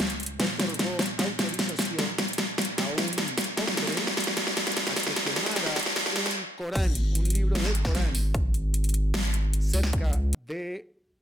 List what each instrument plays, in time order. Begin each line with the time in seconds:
Already playing: sub bass C#2
0.10 closed hi-hat
0.20 closed hi-hat
0.23 closed hi-hat
0.26 closed hi-hat
0.39 sub bass D#1, snare, closed hi-hat
0.60 snare, closed hi-hat
0.69 closed hi-hat
0.74 closed hi-hat
0.79 snare, closed hi-hat
0.99 snare, closed hi-hat
1.02 closed hi-hat
1.06 closed hi-hat
1.19 snare, closed hi-hat
1.39 snare, closed hi-hat
1.49 closed hi-hat
1.54 closed hi-hat
1.59 snare, closed hi-hat
1.69 closed hi-hat
1.79 snare, closed hi-hat, open hi-hat
1.85 closed hi-hat
1.99 snare, closed hi-hat
2.18 snare, closed hi-hat
2.28 closed hi-hat
2.33 closed hi-hat
2.38 snare, closed hi-hat
2.58 snare, closed hi-hat
2.61 closed hi-hat
2.65 closed hi-hat
2.78 snare, closed hi-hat
2.98 snare, closed hi-hat
3.08 closed hi-hat
3.13 closed hi-hat
3.18 snare, closed hi-hat
3.28 closed hi-hat
3.38 snare, closed hi-hat, open hi-hat
3.44 closed hi-hat
3.57 sub bass A#1, snare, closed hi-hat
3.67 snare
3.77 snare, closed hi-hat
3.87 snare, closed hi-hat
3.92 closed hi-hat
3.97 snare, closed hi-hat
4.07 snare
4.17 snare, closed hi-hat
4.20 closed hi-hat
4.24 snare, closed hi-hat
4.37 snare, closed hi-hat
4.47 snare
4.57 snare, closed hi-hat
4.67 snare, closed hi-hat
4.72 closed hi-hat
4.77 snare, closed hi-hat
4.87 snare, closed hi-hat
4.96 snare, closed hi-hat, open hi-hat
5.03 snare, closed hi-hat
5.16 snare, closed hi-hat
5.26 snare
5.36 snare, closed hi-hat
5.46 snare, closed hi-hat
5.51 closed hi-hat
5.56 snare, closed hi-hat
5.66 snare
5.76 snare, closed hi-hat
5.79 closed hi-hat
5.83 snare, closed hi-hat
5.96 snare, closed hi-hat
6.06 snare
6.16 snare, closed hi-hat
6.26 snare, closed hi-hat
6.31 closed hi-hat
6.75 sub bass G#1, kick, closed hi-hat, crash
6.95 closed hi-hat
7.15 closed hi-hat
7.25 closed hi-hat
7.30 closed hi-hat
7.35 closed hi-hat
7.55 snare, closed hi-hat
7.65 snare
7.75 closed hi-hat
7.85 kick, snare
7.95 snare, closed hi-hat
8.15 open hi-hat
8.34 kick, closed hi-hat
8.54 closed hi-hat
8.74 closed hi-hat
8.84 closed hi-hat
8.89 closed hi-hat
8.94 closed hi-hat
9.14 snare, closed hi-hat
9.34 closed hi-hat
9.53 closed hi-hat
9.73 sub bass C#2, open hi-hat
9.83 snare
9.93 kick, closed hi-hat
10.13 closed hi-hat